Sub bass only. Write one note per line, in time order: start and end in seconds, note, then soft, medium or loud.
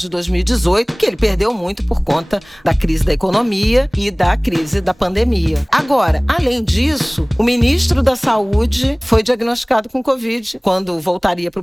0.27 0.73 A#1 loud
1.19 1.42 G#1 medium
1.67 1.72 A#1 soft
1.80 2.03 A#1 medium
2.72 3.18 D#1 loud
3.63 3.86 F#1 medium
4.12 4.17 G#1 soft
4.23 4.47 G#1 loud
5.17 5.63 C#2 loud
6.08 6.31 C#2 loud
6.57 6.62 D#2 soft
6.68 6.92 D#2 medium
7.61 8.08 D#2 loud
8.53 8.76 C#2 loud
9.02 9.07 D#2 soft
9.13 9.18 D#2 loud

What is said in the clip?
de 2018, que ele perdeu muito por conta da crise da economia e da crise da pandemia. Agora, além disso, o ministro da Saúde foi diagnosticado com Covid quando voltaria para o